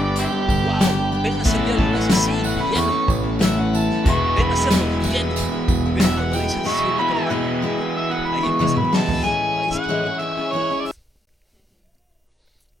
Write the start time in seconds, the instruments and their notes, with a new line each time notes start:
Already playing: picked electric bass G1, overdriven electric guitar G2 D3 G3 B3 D4 G4, tonewheel organ D4 G4 B4
0.00 steel-string acoustic guitar G3 B3 D4 G4, harmonica D5
0.16 harmonica C4 E4 G4, closed hi-hat, tambourine
0.31 steel-string acoustic guitar G3 B3 D4 G4
0.48 picked electric bass G1, kick, tambourine
0.62 steel-string acoustic guitar G3 B3 D4 G4
0.79 steel-string acoustic guitar G2 D3 G3 B3 D4 G4, snare, closed hi-hat, tambourine
0.96 steel-string acoustic guitar G3 B3 D4 G4
1.12 steel-string acoustic guitar G3 B3 D4 G4
1.29 snare
1.44 picked electric bass A1, steel-string acoustic guitar A2 E3 B3 C#4 E4, tonewheel organ C#4 A4, kick, closed hi-hat
1.48 overdriven electric guitar A3 E4, tonewheel organ B4
1.76 picked electric bass A1, steel-string acoustic guitar E3 B3 C#4 E4, harmonica A5, kick
1.93 steel-string acoustic guitar B3 C#4 E4, harmonica F#5, snare
2.10 steel-string acoustic guitar A2 E3 B3 C#4 E4, harmonica B5, snare, closed hi-hat, tambourine
2.28 harmonica A5
2.42 steel-string acoustic guitar E3 B3 C#4 E4, tambourine
2.46 harmonica F#5
2.59 steel-string acoustic guitar B3 C#4 E4, harmonica B5
2.75 picked electric bass E2, harmonica C#6, closed hi-hat, tambourine
2.91 steel-string acoustic guitar B3 C#4 E4
3.08 picked electric bass A1, kick, tambourine
3.23 steel-string acoustic guitar B3 C#4 E4
3.39 steel-string acoustic guitar A2 E3 B3 C#4 E4, snare, closed hi-hat, tambourine
3.44 harmonica E5
3.57 steel-string acoustic guitar B3 C#4 E4, harmonica F#5
3.73 steel-string acoustic guitar E3 B3 C#4 E4, harmonica A5, tambourine
3.90 snare
4.05 picked electric bass E1, steel-string acoustic guitar E2 B2 E3 G#3 B3 E4, tonewheel organ E4 G#4 B4, kick, closed hi-hat
4.09 harmonica C#6
4.37 picked electric bass E1, steel-string acoustic guitar E3 G#3 B3 E4, kick
4.42 harmonica B5
4.55 steel-string acoustic guitar E3 G#3 B3 E4, snare
4.70 steel-string acoustic guitar E2 B2 E3 G#3 B3 E4, snare, closed hi-hat, tambourine
4.89 snare
5.04 steel-string acoustic guitar E3 G#3 B3 E4, tambourine
5.21 steel-string acoustic guitar E3 G#3 B3 E4
5.36 closed hi-hat, tambourine
5.52 steel-string acoustic guitar E3 G#3 B3 E4
5.68 picked electric bass E1, kick, tambourine
5.86 steel-string acoustic guitar E3 G#3 B3 E4
6.00 steel-string acoustic guitar E2 B2 E3 G#3 B3 E4, snare, closed hi-hat, tambourine
6.04 harmonica E5
6.16 steel-string acoustic guitar E3 G#3 B3 E4, harmonica F#5
6.31 steel-string acoustic guitar E3 G#3 B3 E4, harmonica G5, tambourine
6.49 steel-string acoustic guitar E3 G#3 B3 E4, snare
6.64 steel-string acoustic guitar E2 B2 E3 G#3 B3 E4, tonewheel organ G#3 E4 B4, harmonica C#6
6.98 steel-string acoustic guitar E3 G#3 B3 E4, harmonica B5
7.14 steel-string acoustic guitar E3 G#3 B3 E4
7.30 steel-string acoustic guitar E2 B2 E3 G#3 B3 E4
7.62 steel-string acoustic guitar E3 G#3 B3 E4
7.78 steel-string acoustic guitar E3 G#3 B3 E4
7.97 harmonica E5
8.10 steel-string acoustic guitar E3 G#3 B3 E4, harmonica F#5
8.28 harmonica B5
8.43 steel-string acoustic guitar E3 G#3 B3 E4, harmonica C#6
8.59 steel-string acoustic guitar E2 B2 E3 G#3 B3 E4, high tom
8.76 steel-string acoustic guitar E3 G#3 B3 E4, harmonica B5, mid tom
8.92 steel-string acoustic guitar E3 G#3 B3 E4, harmonica A5, snare
9.08 floor tom
9.22 steel-string acoustic guitar A2 E3 G#3 C#4 E4, harmonica G#5
9.27 tonewheel organ E4 G#4 C#5
9.72 steel-string acoustic guitar G#3 C#4 E4, harmonica F#5
9.89 steel-string acoustic guitar A2 E3 G#3 C#4 E4
10.05 steel-string acoustic guitar G#3 C#4 E4
10.19 steel-string acoustic guitar E3 G#3 C#4 E4, harmonica E5
10.37 steel-string acoustic guitar G#3 C#4 E4
10.52 steel-string acoustic guitar E3 G#3 C#4 E4, harmonica C#5
10.70 steel-string acoustic guitar G#3 C#4 E4
10.81 harmonica D5
10.86 harmonica E5